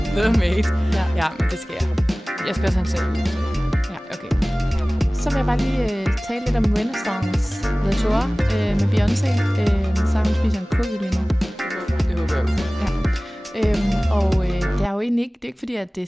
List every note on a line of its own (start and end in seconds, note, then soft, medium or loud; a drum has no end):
0.00 0.33 A#3 medium
0.00 0.33 D4 medium
0.00 0.33 F4 medium
0.00 0.33 C5 loud
0.00 0.42 F5 medium
0.00 swell medium
0.05 0.20 F1 loud
0.05 closed hi-hat medium
0.23 0.33 A#1 medium
0.23 closed hi-hat soft
0.34 1.20 D2 medium
0.34 kick loud
0.34 closed hi-hat medium
0.52 cross-stick medium
0.63 1.35 C4 medium
0.63 1.35 D4 medium
0.63 1.35 F4 medium
0.63 1.35 A4 medium
0.63 closed hi-hat medium
0.63 shaker medium
0.92 1.10 C5 loud
0.92 snare loud
0.92 closed hi-hat medium
1.21 closed hi-hat medium
1.40 1.51 C4 loud
1.40 1.51 D4 medium
1.40 1.51 F4 medium
1.40 1.51 A4 loud
1.40 kick loud
1.51 1.62 C5 medium
1.51 closed hi-hat medium
1.69 1.76 C5 medium
1.80 1.95 D2 loud
1.80 cross-stick soft
1.80 closed hi-hat medium
1.80 shaker medium
1.98 kick loud
1.98 closed hi-hat soft
2.09 snare loud
2.09 closed hi-hat medium
2.27 2.37 C4 loud
2.27 2.37 D4 medium
2.27 2.37 F4 medium
2.27 2.37 G4 loud
2.27 closed hi-hat medium
2.38 2.56 C4 medium
2.38 2.56 D4 medium
2.38 2.56 F4 medium
2.38 2.56 A4 medium
2.38 closed hi-hat medium
2.56 2.95 D2 medium
2.56 closed hi-hat soft
2.67 kick loud
2.67 closed hi-hat medium
2.85 cross-stick medium
2.96 3.24 D2 medium
2.96 3.21 C4 medium
2.96 3.21 D4 medium
2.96 3.21 F4 medium
2.96 3.21 A4 medium
2.96 closed hi-hat medium
2.96 shaker medium
3.14 3.24 F5 medium
3.25 3.53 D2 loud
3.25 3.73 D5 loud
3.25 snare loud
3.25 closed hi-hat medium
3.54 3.70 F1 loud
3.54 closed hi-hat medium
3.73 4.99 C4 loud
3.73 4.99 D4 medium
3.73 4.99 F4 medium
3.73 4.99 D5 loud
3.73 kick loud
3.84 closed hi-hat medium
4.13 closed hi-hat medium
4.13 shaker medium
4.31 4.70 F1 loud
4.31 kick loud
4.31 closed hi-hat soft
4.42 4.89 F5 medium
4.42 snare loud
4.42 closed hi-hat medium
4.60 closed hi-hat medium
4.71 4.99 D2 loud
4.71 closed hi-hat medium
4.89 closed hi-hat soft
5.01 5.86 G1 loud
5.01 kick loud
5.01 closed hi-hat medium
5.19 cross-stick medium
5.30 6.02 A#3 medium
5.30 6.02 D4 medium
5.30 6.02 F4 medium
5.30 6.02 A4 medium
5.30 closed hi-hat medium
5.30 shaker medium
5.59 5.76 F5 medium
5.59 snare loud
5.59 closed hi-hat medium
5.88 closed hi-hat medium
6.06 6.17 A#3 loud
6.06 6.17 D4 medium
6.06 6.17 F4 medium
6.06 6.17 A4 loud
6.06 kick loud
6.17 6.29 F5 medium
6.17 closed hi-hat medium
6.35 6.42 F5 medium
6.46 6.61 G1 loud
6.46 cross-stick soft
6.46 closed hi-hat medium
6.46 shaker medium
6.64 kick loud
6.64 closed hi-hat soft
6.76 snare loud
6.76 closed hi-hat medium
6.93 7.03 A#3 loud
6.93 7.03 D4 medium
6.93 7.03 F4 medium
6.93 7.03 G4 loud
6.93 closed hi-hat medium
7.05 7.22 A#3 medium
7.05 7.22 D4 medium
7.05 7.22 F4 medium
7.05 7.22 A4 medium
7.05 7.16 F5 medium
7.05 closed hi-hat medium
7.22 7.61 G2 loud
7.22 7.30 F5 medium
7.22 closed hi-hat soft
7.34 kick loud
7.34 closed hi-hat medium
7.52 cross-stick medium
7.63 7.90 G1 loud
7.63 7.87 A#3 medium
7.63 7.87 D4 medium
7.63 7.87 F4 medium
7.63 7.87 A4 medium
7.63 closed hi-hat medium
7.63 shaker medium
7.92 8.19 G1 loud
7.92 8.03 D5 medium
7.92 snare loud
7.92 closed hi-hat medium
8.10 8.17 D5 medium
8.21 8.36 A#1 loud
8.21 closed hi-hat medium
8.39 8.65 G2 loud
8.39 9.35 A#3 medium
8.39 9.35 D4 medium
8.39 9.35 F4 medium
8.39 9.35 C5 loud
8.39 8.47 C5 medium
8.39 kick loud
8.50 8.62 C5 medium
8.50 closed hi-hat medium
8.68 8.78 G1 medium
8.79 9.65 G2 loud
8.79 closed hi-hat medium
8.79 shaker medium
8.97 kick loud
8.97 closed hi-hat soft
9.08 snare loud
9.08 closed hi-hat medium
9.11 closed hi-hat medium
9.14 closed hi-hat medium
9.17 closed hi-hat soft
9.23 closed hi-hat soft
9.26 9.74 F5 loud
9.26 closed hi-hat medium
9.28 closed hi-hat medium
9.31 closed hi-hat soft
9.34 closed hi-hat soft
9.37 9.55 A#3 medium
9.37 9.55 D4 medium
9.37 9.55 F4 medium
9.37 9.55 A4 medium
9.37 closed hi-hat medium
9.42 closed hi-hat soft
9.46 closed hi-hat soft
9.50 closed hi-hat soft
9.55 closed hi-hat soft
9.67 10.52 D2 medium
9.67 kick loud
9.67 closed hi-hat medium
9.84 cross-stick medium
9.96 10.68 C4 medium
9.96 10.68 D4 medium
9.96 10.68 F4 medium
9.96 10.68 A4 medium
9.96 closed hi-hat medium
9.96 shaker medium
10.25 10.42 C5 loud
10.25 snare loud
10.25 closed hi-hat medium
10.54 closed hi-hat medium
10.72 10.83 C4 medium
10.72 10.83 D4 medium
10.72 10.83 F4 medium
10.72 10.83 A4 loud
10.72 kick loud
10.83 10.95 C5 medium
10.83 closed hi-hat medium
11.02 11.09 C5 medium
11.12 11.27 D2 loud
11.12 cross-stick soft
11.12 closed hi-hat medium
11.12 shaker medium
11.30 kick loud
11.41 snare loud
11.41 closed hi-hat medium
11.59 11.69 C4 loud
11.59 11.69 D4 medium
11.59 11.69 F4 medium
11.59 11.69 G4 loud
11.59 closed hi-hat medium
11.70 11.88 C4 medium
11.70 11.88 D4 medium
11.70 11.88 F4 medium
11.70 11.88 A4 medium
11.70 closed hi-hat medium
11.88 12.27 D2 loud
11.88 closed hi-hat soft
12.00 kick loud
12.00 closed hi-hat medium
12.17 cross-stick medium
12.29 12.56 D2 loud
12.29 12.53 C4 medium
12.29 12.53 D4 medium
12.29 12.53 F4 medium
12.29 12.53 A4 medium
12.29 closed hi-hat medium
12.29 shaker medium
12.47 12.56 F5 medium
12.58 12.85 D2 loud
12.58 13.05 D5 medium
12.58 snare loud
12.58 closed hi-hat medium
12.87 13.02 F1 loud
12.87 closed hi-hat medium
13.05 14.31 C4 loud
13.05 14.31 D4 medium
13.05 14.31 F4 medium
13.05 14.31 D5 loud
13.05 kick loud
13.16 closed hi-hat medium
13.45 closed hi-hat medium
13.45 shaker medium
13.63 14.02 F1 loud
13.63 kick loud
13.63 closed hi-hat soft
13.74 14.21 F5 loud
13.74 snare loud
13.74 closed hi-hat medium
13.92 closed hi-hat medium
14.03 14.31 D2 loud
14.03 closed hi-hat medium
14.20 closed hi-hat soft
14.32 14.86 G1 medium
14.32 kick loud
14.32 closed hi-hat medium
14.50 cross-stick medium
14.61 14.86 A#3 medium
14.61 14.86 D4 medium
14.61 14.86 F4 medium
14.61 14.86 A4 medium
14.61 closed hi-hat medium
14.61 shaker medium